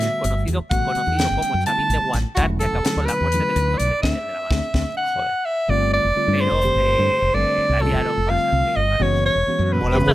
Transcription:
Already playing: E5
0.00 D3 G3 A3 B3 F#4, snare, closed hi-hat
0.24 G1, closed hi-hat
0.48 E2, closed hi-hat
0.59 muted fretless electric bass stroke
0.70 A1 D3 G3 A3 B3 F#4 F#5, kick, closed hi-hat
0.95 muted fretless electric bass stroke, closed hi-hat
1.07 E2
1.17 D3 G3 A3 B3 C#4 G5, snare, closed hi-hat
1.30 G1
1.42 muted fretless electric bass stroke, closed hi-hat
1.54 F#2
1.66 D3 G3 A3 B3 E4 A5, closed hi-hat
1.77 muted fretless electric bass stroke
1.89 A1, closed hi-hat
2.13 A1, snare, closed hi-hat
2.35 E1 D3 F#3 A3 C#4 E4 F#4, kick, closed hi-hat
2.60 A4, closed hi-hat
2.73 E1
2.85 D3 F#3 A3 C#4 E4, snare, closed hi-hat
2.96 D2
3.06 B4, muted fretless electric bass stroke, closed hi-hat
3.20 E2
3.32 D3 F#3 A3 C#4 E4, closed hi-hat
3.56 D2, closed hi-hat
3.78 B1 D5, closed hi-hat
3.92 muted fretless electric bass stroke
4.02 D2 A3 C4 D4 E5, kick, snare
4.50 D2 A3 C4 D4, kick, snare
4.74 D2 A3 C4 D4, kick, snare
4.97 F#5
5.45 E5
5.68 G1 D3 G3 A3 C4 F4 D5
5.93 D5
6.04 F1
6.16 D3 G3 A3 C4 F4, muted fretless electric bass stroke
6.27 G2
6.41 C5
6.51 F1
6.63 D3 G3 A3 C4 G4
6.75 G1
6.98 G2
7.11 muted fretless electric bass stroke
7.22 F1
7.33 G1 D3 G3 A3 C4 D4 D5
7.57 muted fretless electric bass stroke
7.69 C2
7.81 D3 G3 A3 C4 F4 A4
7.93 G1
8.17 F1
8.29 D3 G3 A3 C4 F4 F5
8.52 C2
8.76 G1 D#5
8.99 F#1 E3 G#3 B3 C#4 F#4 C#5
9.26 C#5
9.35 E1
9.47 E3 G#3 B3 C#4 F#4
9.59 F#2
9.64 C#5
9.72 B4
9.82 E1
9.93 E3 G#3 B3 C#4 F#4
10.06 F#1

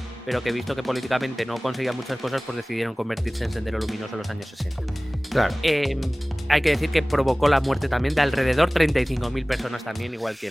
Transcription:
0.31 kick, snare, closed hi-hat
0.49 snare, tambourine
0.60 mid tom
0.67 kick, snare, closed hi-hat
0.85 snare
0.95 tambourine
1.03 kick, snare, closed hi-hat
1.21 snare
1.38 kick, snare, closed hi-hat, mid tom
1.56 snare
1.74 kick, snare, closed hi-hat
1.85 snare, closed hi-hat
1.92 snare
2.02 snare, mid tom
2.09 kick, snare, closed hi-hat
2.20 snare
2.27 snare
2.38 snare, tambourine
3.17 C#2, kick, closed hi-hat
3.27 closed hi-hat
3.35 tambourine
3.45 mid tom
3.53 closed hi-hat
3.81 tambourine
3.89 snare, closed hi-hat
4.24 closed hi-hat, mid tom
4.42 closed hi-hat
4.60 kick, closed hi-hat
4.71 closed hi-hat
4.78 B1
4.88 mid tom
4.96 closed hi-hat
5.14 kick
5.24 tambourine
5.32 snare, closed hi-hat
5.49 kick, snare, tambourine
5.68 closed hi-hat
5.85 B1, closed hi-hat
6.03 C#2, kick, closed hi-hat
6.13 closed hi-hat
6.21 tambourine
6.31 mid tom
6.39 closed hi-hat
6.67 tambourine
6.74 C#2, snare, closed hi-hat
7.10 closed hi-hat, mid tom
7.28 closed hi-hat
7.46 kick, closed hi-hat
7.56 closed hi-hat
7.64 tambourine
7.74 mid tom
7.82 C#2, closed hi-hat
7.99 kick
8.10 tambourine
8.17 snare, closed hi-hat
8.35 C#2, kick, snare, tambourine
8.53 closed hi-hat
8.71 closed hi-hat
8.89 G#1, kick, closed hi-hat
8.99 closed hi-hat
9.06 tambourine
9.16 mid tom
9.24 closed hi-hat
9.52 tambourine
9.59 snare, closed hi-hat
9.95 closed hi-hat, mid tom

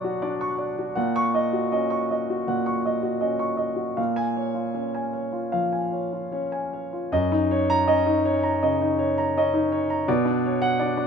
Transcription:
Already playing: B2 F#3 D4 F#4 D5 F#5 C#6
0.04 F#4
0.22 D4 D5
0.41 C#6
0.58 D5
0.79 F#4
0.95 A#2 F#5
1.16 C#6
1.34 D#5
1.53 F#4
1.72 C#4 D#5
1.90 C#6
2.11 D#5
2.30 F#4
2.48 A#2 F#5
2.66 C#6
2.86 D#5
3.03 F#4
3.21 C#4 D#5
3.39 C#6
3.57 D#5
3.76 F#4
3.97 A#2 F5
4.16 G#5
4.36 C#5
4.54 F4
4.74 C#4 C#5
4.95 G#5
5.13 C#5
5.32 F4
5.52 F3 F5
5.72 G#5
5.92 C#5
6.13 F4
6.32 C#4 C#5
6.52 G#5
6.73 C#5
6.93 F4
7.12 F#2 D#5
7.32 D#4
7.51 C#5
7.70 A#5
7.87 C#4 D#5
8.06 D#4
8.25 C#5
8.43 A#5
8.63 C#3 D#5
8.81 D#4
8.99 C#5
9.18 A#5
9.37 C#4 D#5
9.54 D#4
9.72 C#5
9.90 A#5
10.08 B2 D5
10.25 D4
10.46 C#5
10.62 F#5
10.80 D4 D5
10.97 D4

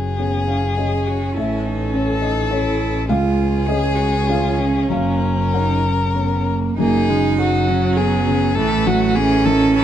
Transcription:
Already playing: F#1 F#2 C#4 G#4 F#5
0.16 B3 C#4 G#4 C#5
0.48 C#4 F5
0.76 C#4 G#4 C#5 D#5
1.06 F#4
1.34 A1 A2 E4 A4 E5
1.66 D#4
1.93 C#4 A4 C#5
2.22 D#4 D#5
2.51 C#4 E4 A4 C#5
3.08 C#2 C#4 F4 G#4 F5
3.66 C#4 G#4 C#5 D#5
3.95 F#4
4.26 C#4 F4 G#4 C#5 F5
4.59 C#4
4.89 F#1 F#2 A#3 A#4 F5
5.53 C#4 D#4 A#4 C#5 F#5
5.86 C#4
6.15 B3 C#4 A#4 C#5
6.47 A#3
6.78 F#1 F#2 A#3 D#4 G#4
7.08 C#3 G#3
7.39 F#3 F#4 G#4
7.68 C#3 C#4
7.96 B3 G#4
8.27 C#3
8.55 A1 A2 E3 A3 A4
8.86 E3 F#3 F#4
9.15 E3 A3 C#4 G#4
9.45 D#3 E3 A4
9.74 E3 A4

